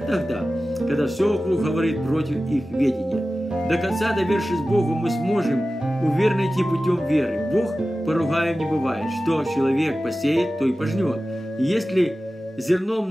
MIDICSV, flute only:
0, 0, Header, 1, 2, 480
1, 0, Start_track
1, 0, Tempo, 777202
1, 734, Time_signature, 6, 3, 24, 8
1, 3124, Tempo, 754717
1, 4084, Tempo, 809717
1, 5044, Tempo, 834492
1, 5524, Tempo, 892857
1, 6004, Tempo, 934579
1, 6484, Tempo, 985222
1, 6964, Tempo, 920245
1, 7455, End_track
2, 0, Start_track
2, 0, Title_t, "Flute"
2, 0, Program_c, 0, 73
2, 6, Note_on_c, 0, 74, 63
2, 248, Note_on_c, 0, 72, 57
2, 258, Note_off_c, 0, 74, 0
2, 491, Note_on_c, 0, 70, 66
2, 500, Note_off_c, 0, 72, 0
2, 732, Note_off_c, 0, 70, 0
2, 736, Note_on_c, 0, 69, 69
2, 1433, Note_off_c, 0, 69, 0
2, 2163, Note_on_c, 0, 77, 78
2, 2406, Note_on_c, 0, 81, 85
2, 2415, Note_off_c, 0, 77, 0
2, 2648, Note_on_c, 0, 82, 71
2, 2657, Note_off_c, 0, 81, 0
2, 2882, Note_on_c, 0, 79, 75
2, 2892, Note_off_c, 0, 82, 0
2, 3123, Note_on_c, 0, 77, 63
2, 3133, Note_off_c, 0, 79, 0
2, 3362, Note_on_c, 0, 76, 71
2, 3371, Note_off_c, 0, 77, 0
2, 3597, Note_on_c, 0, 79, 76
2, 3607, Note_off_c, 0, 76, 0
2, 3843, Note_on_c, 0, 82, 77
2, 3852, Note_off_c, 0, 79, 0
2, 4083, Note_on_c, 0, 84, 65
2, 4092, Note_off_c, 0, 82, 0
2, 4320, Note_off_c, 0, 84, 0
2, 4326, Note_on_c, 0, 74, 72
2, 4800, Note_on_c, 0, 72, 62
2, 4809, Note_off_c, 0, 74, 0
2, 5042, Note_on_c, 0, 76, 75
2, 5051, Note_off_c, 0, 72, 0
2, 5275, Note_off_c, 0, 76, 0
2, 5279, Note_on_c, 0, 79, 77
2, 5519, Note_on_c, 0, 81, 69
2, 5527, Note_off_c, 0, 79, 0
2, 5750, Note_off_c, 0, 81, 0
2, 5753, Note_on_c, 0, 79, 59
2, 6000, Note_on_c, 0, 76, 68
2, 6007, Note_off_c, 0, 79, 0
2, 6234, Note_on_c, 0, 74, 59
2, 6242, Note_off_c, 0, 76, 0
2, 6370, Note_off_c, 0, 74, 0
2, 6482, Note_on_c, 0, 73, 67
2, 7455, Note_off_c, 0, 73, 0
2, 7455, End_track
0, 0, End_of_file